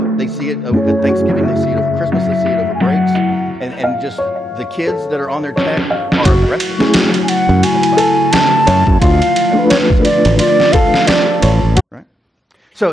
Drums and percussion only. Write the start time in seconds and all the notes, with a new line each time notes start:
0.05 ride
0.40 ride
0.74 ride
1.08 ride
1.29 snare
1.43 ride
1.63 ride
1.77 ride
2.12 ride
2.32 ride
2.46 ride
2.80 ride
3.15 ride
5.57 snare
5.77 snare
6.12 snare
6.25 kick, ride
6.60 ride
6.80 snare
6.94 snare, ride
7.14 ride
7.28 ride
7.63 ride
7.83 ride
7.98 ride
8.33 snare, ride
8.67 ride
8.87 kick
9.01 kick, ride
9.22 ride
9.36 ride
9.70 snare, ride
9.90 kick
10.05 ride
10.25 ride
10.39 ride
10.60 snare
10.73 kick, ride
10.94 snare
11.07 snare, ride
11.42 ride
11.77 kick, ride